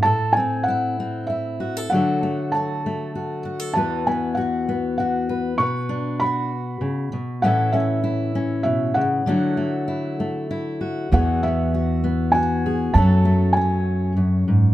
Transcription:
<<
  \new Staff \with { instrumentName = "Felt piano" } { \time 3/4 \key e \mixolydian \tempo 4 = 98 a''8 gis''8 fis''4 e''4 | fis''4 a''4. r8 | a''8 gis''8 fis''4 fis''4 | cis'''4 b''4. r8 |
fis''8 e''4. e''8 fis''8~ | fis''2 r4 | fis''8 e''4. gis''4 | a''4 gis''4 r4 | }
  \new Staff \with { instrumentName = "Steel-string acoustic guitar" } { \time 3/4 \key e \mixolydian << { a'8 c'8 e'8 c'8 e'8 fis'16 a'16 | <fis a fis' a'>8 a8 fis'8 a8 fis'8 fis'16 a'16 | <e b fis' b'>8 b8 fis'8 b8 fis'8 b'8 | b'8 d'8 fis'2 |
<e cis' e' a'>8 cis'8 e'8 cis'4. | <fis a e' fis'>8 a8 e'8 a8 e'8 fis'8 | <e b fis' gis'>8 b8 fis'8 b8 fis'8 gis'8 | <fis a cis' a'>8 a8 cis'2 | } \\ { a,2. | d2. | e,2. | b,2 cis8 b,8 |
a,2 b,8 cis8 | d2. | e,2. | fis,2 fis,8 gis,8 | } >> }
  \new Staff \with { instrumentName = "Upright bass" } { \clef bass \time 3/4 \key e \mixolydian r2. | r2. | r2. | r2. |
r2. | r2. | e,2. | fis,2. | }
>>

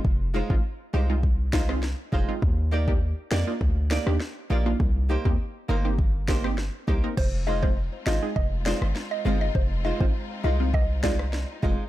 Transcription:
<<
  \new Staff \with { instrumentName = "Synth pluck" } { \time 4/4 \key f \dorian \tempo 4 = 101 r1 | r1 | r1 | c''16 r16 ees''16 c''16 r8 ees''16 r16 ees''16 r16 d''16 r8 ees''16 r16 ees''16 |
c''16 r16 ees''16 c''16 r8 ees''16 r16 ees''16 r16 d''16 r8. ees''16 r16 | }
  \new Staff \with { instrumentName = "Nylon-string guitar" } { \time 4/4 \key f \dorian r8 <aes ees' f' c''>8 r8 <aes ees' f' c''>8 r8 <aes ees' f' c''>8 r8 <aes ees' f' c''>8 | r8 <bes ees' g' d''>8 r8 <bes ees' g' d''>8 r8 <bes ees' g' d''>8 r8 <bes ees' g' d''>8 | r8 <bes ees' g' c''>8 r8 <bes ees' g' c''>8 r8 <bes ees' g' c''>8 r8 <bes ees' g' c''>8 | r8 <aes ees' f' c''>8 r8 <aes ees' f' c''>8 r8 <aes ees' f' c''>8 r8 <aes ees' f' c''>8 |
r8 <aes ees' f' c''>8 r8 <aes ees' f' c''>8 r8 <aes ees' f' c''>8 r8 <aes ees' f' c''>8 | }
  \new Staff \with { instrumentName = "Synth stab" } { \time 4/4 \key f \dorian r8 <ees' f'>16 <aes c' ees' f'>16 r8 <ees' g'>16 <aes c' ees' f'>16 r8 <ees' f'>16 <aes c' ees' f'>16 r8 <ees' f'>16 <aes c' ees' f'>16 | r8 <ees' g'>16 <bes d' ees' g'>16 r8 <ees' g'>16 <bes d' ees' f'>16 r8 <ees' g'>16 <bes d' ees' g'>16 r8 <ees' f'>16 <bes d' ees' f'>16 | r8 <ees' g'>16 <bes c' ees' g'>16 r8 <ees' bes'>16 <bes c' ees' g'>16 r8 <ees' g'>16 <bes c' ees' g'>16 r8 <ees' g'>16 <bes c' ees' bes'>16 | r8 <ees' f'>16 <aes c' ees' f'>16 r8 <ees' f'>16 <aes c' ees' aes'>16 r8 <aes c' ees' f'>16 r8. <aes c' ees' f'>16 r16 |
r8 <ees' f'>16 <aes c' ees' f'>16 r8 <ees' f'>16 <aes c' ees' f'>16 r8 <aes c' ees' f'>16 r8. <aes c' ees' f'>16 r16 | }
  \new Staff \with { instrumentName = "String section" } { \time 4/4 \key f \dorian r1 | r1 | r1 | <aes c' ees' f'>1~ |
<aes c' ees' f'>1 | }
  \new Staff \with { instrumentName = "808-style bass" } { \clef bass \time 4/4 \key f \dorian f,,8. aes,,16 r8 c,4.~ c,16 r16 f,,16 r16 | ees,4~ ees,16 r16 f,16 r16 d,8. ees,16 r8 bes,,8 | c,8. ees,16 r8 g,,4.~ g,,16 r16 c,16 r16 | f,,4~ f,,16 r16 aes,,16 r16 f,,8. g,,16 r8 g,,8 |
f,,8. aes,,16 r8 c,4.~ c,16 r16 f,,16 r16 | }
  \new DrumStaff \with { instrumentName = "Drums" } \drummode { \time 4/4 bd8. bd16 r4 bd8 <bd sn>16 ss16 sn8 bd8 | bd8. bd16 r8 sn8 bd8 sn16 ss16 sn4 | bd8. bd16 r4 bd8 <bd sn>16 ss16 sn8 bd8 | <cymc bd>8. bd16 r8 sn8 bd8 sn16 ss16 sn4 |
bd8. bd16 r4 bd8 <bd sn>16 ss16 sn8 bd8 | }
>>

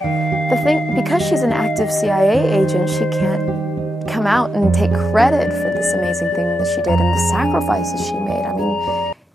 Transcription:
<<
  \new Staff \with { instrumentName = "Flute" } { \time 4/4 \key c \minor \tempo 4 = 53 f''4 ees''16 f''16 ees''16 d''16 c''4. r8 | d''2 bes''8 aes''4 bes''8 | }
  \new Staff \with { instrumentName = "Nylon-string guitar" } { \time 4/4 \key c \minor ees16 g'16 ees'16 g16 g'16 ees'16 g'16 ees'16 ees16 g'16 ees'16 g16 g'16 ees'16 g'16 ees'16 | f,16 aes'16 d'16 aes16 aes'16 d''16 aes'16 d''16 f,16 aes'16 d'16 aes16 aes'16 d''16 aes'16 d''16 | }
>>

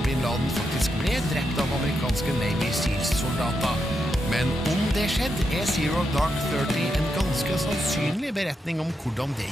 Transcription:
<<
  \new Staff \with { instrumentName = "Soft synth lead" } { \time 4/4 \key e \mixolydian \tempo 4 = 118 gis'4. r2 r8 | b'4 d''4 e''4 cis''4 | b'4. r2 r8 | e''4 d''4 cis''4 d''4 | }
  \new Staff \with { instrumentName = "Twelve-string acoustic guitar" } { \time 4/4 \key e \mixolydian <e b e'>8 gis'8 e'8 e8 e'8 b8 e'8 e8 | e8 gis'8 e'8 e8 e'8 b8 e'8 e8 | e8 gis'8 e'8 e8 e'8 b8 e'8 e8 | a8 fis'8 d'8 a8 d'8 a8 d'8 a8 | }
  \new Staff \with { instrumentName = "Distorted electric guitar" } { \time 4/4 \key e \mixolydian <e, e b e'>8 gis8 b8 gis8 e8 b8 e'8 b8 | e,8 gis8 b8 gis8 e8 b8 e'8 b8 | e,8 gis8 b8 gis8 e8 b8 e'8 b8 | d8 a8 d'8 a8 d8 d'8 fis'8 d'8 | }
  \new Staff \with { instrumentName = "Overdriven electric guitar" } { \time 4/4 \key e \mixolydian <e gis b e'>8 gis8 e'8 b8 e8 b8 e'8 gis8 | e8 gis8 e'8 b8 e8 b8 e'8 gis8 | e8 gis8 e'8 b8 e8 b8 e'8 gis8 | d8 a8 fis'8 d'8 d8 d'8 fis'8 a8 | }
  \new Staff \with { instrumentName = "Fingered electric bass" } { \clef bass \time 4/4 \key e \mixolydian e,,8 e,,8 d,8 e,8 d,8 b,,8 e,,8 d,8 | e,,8 e,,8 d,8 e,8 d,8 b,,8 e,,8 d,8 | e,,8 e,,8 d,8 e,8 d,8 b,,8 e,,8 cis,8 | d,8 d,8 b,8 d8 b,8 a,,8 d,8 b,8 | }
  \new DrumStaff \with { instrumentName = "Drums" } \drummode { \time 4/4 <hho bd>4 <hho sn>8 bd8 <hho bd>4 <hho sn>4 | <hho bd>4 <hho sn>8 bd8 <hho bd>4 <hho sn>4 | <hho bd>4 <hho sn>8 bd8 <hho bd>8 bd8 <hho sn>4 | <hho bd>8. sn16 <hho sn>8 bd8 <hho bd>4 <hho sn>4 | }
>>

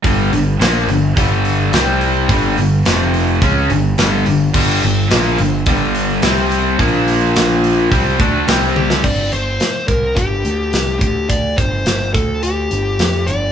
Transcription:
<<
  \new Staff \with { instrumentName = "Lead electric guitar" } { \time 4/4 \key g \minor \tempo 4 = 107 r1 | r1 | r1 | r2. r8 g'8 |
d''8 c''4 bes'8 g'4. g'8 | d''8 c''4 a'8 g'4. d''8 | }
  \new Staff \with { instrumentName = "Distorted electric guitar" } { \clef bass \time 4/4 \key g \minor <g, d g>8 <g, d>8 <bes, f bes>8 <g, d>8 <g, d g>4 <c g c'>4 | <g, d g>8 <g, d>8 <f, c f>4 <cis aes cis'>8 <g, d>8 <g, d g>8 <g, d>8 | <g, d g>8 <g, d>8 <bes, f bes>8 <g, d>8 <g, d g>4 <c g c'>4 | <bes, f bes>2 <c g c'>8 <d a d'>8 <c g c'>4 |
r1 | r1 | }
  \new Staff \with { instrumentName = "Overdriven electric guitar" } { \clef bass \time 4/4 \key g \minor <g, d g>8 <g, d>8 <bes, f bes>8 <g, d>8 <g, d g>4 <c g c'>4 | <g, d g>8 <g, d>8 <f, c f>4 <cis aes cis'>8 <g, d>8 <g, d g>8 <g, d>8 | <g, d g>8 <g, d>8 <bes, f bes>8 <g, d>8 <g, d g>4 <c g c'>4 | <bes, f bes>2 <c g c'>8 <d a d'>8 <c g c'>4 |
r1 | r1 | }
  \new Staff \with { instrumentName = "Picked electric bass" } { \clef bass \time 4/4 \key g \minor g,,8 g,,8 bes,,8 g,,8 g,,4 c,4 | g,,8 g,,8 f,,4 cis,8 g,,8 g,,8 g,,8 | g,,8 g,,8 bes,,8 g,,8 g,,4 c,4 | bes,,2 c,8 d,8 c,4 |
g,,8 g,,8 r8 c,8 g,,8 d,8 c,8 d,8~ | d,8 g,,8 g,,8 d,4 g,,8 f,8 g,,8 | }
  \new DrumStaff \with { instrumentName = "Drums" } \drummode { \time 4/4 <hho bd>8 hho8 <hho sn>8 hho8 <hho bd>8 hho8 <hho sn>8 hho8 | <hho bd>8 hho8 <hho sn>8 hho8 <hho bd>8 hho8 <hho sn>8 hho8 | <cymc bd>8 hho8 <hho sn>8 hho8 <hho bd>8 hho8 <hho sn>8 hho8 | <hho bd>8 hho8 <hho sn>8 hho8 <hho bd>8 <hho bd>8 <hho sn>8 tommh16 sn16 |
<cymc bd>8 hh8 <hh sn>8 <hh bd>8 <hh bd>8 hh8 <hh sn>8 <hh bd>8 | <hh bd>8 <hh bd>8 <hh sn>8 <hh bd>8 hh8 hh8 <hh sn>8 hh8 | }
>>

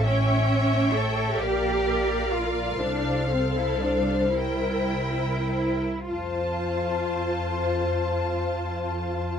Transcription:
<<
  \new Staff \with { instrumentName = "Violin section" } { \time 6/8 \key f \major \tempo 4. = 37 g''4. f''4.~ | f''4. g''4~ g''16 r16 | a''2. | }
  \new Staff \with { instrumentName = "Violin section" } { \time 6/8 \key f \major e''4. d''4. | c''2~ c''8. r16 | c''2. | }
  \new Staff \with { instrumentName = "Viola section" } { \time 6/8 \key f \major cis''4. bes'4. | a'4. bes'4~ bes'16 r16 | f'2. | }
  \new Staff \with { instrumentName = "Cello section" } { \time 6/8 \key f \major cis'4 a'8 g'4 f'8 | d'8 c'16 e'16 d'8 e'4. | f'2. | }
  \new Staff \with { instrumentName = "Double bass section" } { \clef bass \time 6/8 \key f \major a,,4. bes,,4. | c,2~ c,8. r16 | f,2. | }
>>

